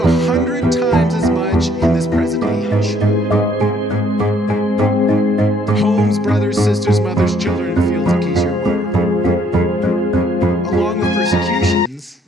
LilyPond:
<<
  \new Staff \with { instrumentName = "Violin section" } { \time 4/4 \key gis \phrygian \tempo 4 = 101 r1 | r1 | r1 | r1 |
r2 r8 aes''8 ais''4 | }
  \new Staff \with { instrumentName = "Felt piano" } { \time 4/4 \key gis \phrygian r4. a''4. <e' e''>4~ | <e' e''>4. dis''2~ dis''8 | <bis bis'>2. r4 | r2. aes'4~ |
aes'2 r2 | }
  \new Staff \with { instrumentName = "Ambient pad" } { \time 4/4 \key gis \phrygian <b e' g' b'>1 | <gis bis gis' bis'>1~ | <gis bis gis' bis'>1 | <aes f' aes' c''>1~ |
<aes f' aes' c''>1 | }
  \new Staff \with { instrumentName = "Synth pluck" } { \time 4/4 \key gis \phrygian e8 b8 b8 e8 e'8 g8 e8 e'8 | gis8 dis'8 dis'8 gis8 gis'8 bis8 gis8 gis'8 | gis8 dis'8 dis'8 gis8 gis'8 bis8 gis8 gis'8 | f8 c'8 c'8 f8 f'8 aes8 f8 f'8 |
f8 c'8 c'8 f8 f'8 aes8 f8 f'8 | }
  \new Staff \with { instrumentName = "Cello section" } { \clef bass \time 4/4 \key gis \phrygian e,8 e,8 e,8 e,8 e,8 e,8 e,8 e,8 | gis,8 gis,8 gis,8 gis,8 gis,8 gis,8 gis,8 gis,8 | gis,8 gis,8 gis,8 gis,8 gis,8 gis,8 gis,8 gis,8 | f,8 f,8 f,8 f,8 f,8 f,8 f,8 f,8 |
f,8 f,8 f,8 f,8 f,8 f,8 f,8 f,8 | }
>>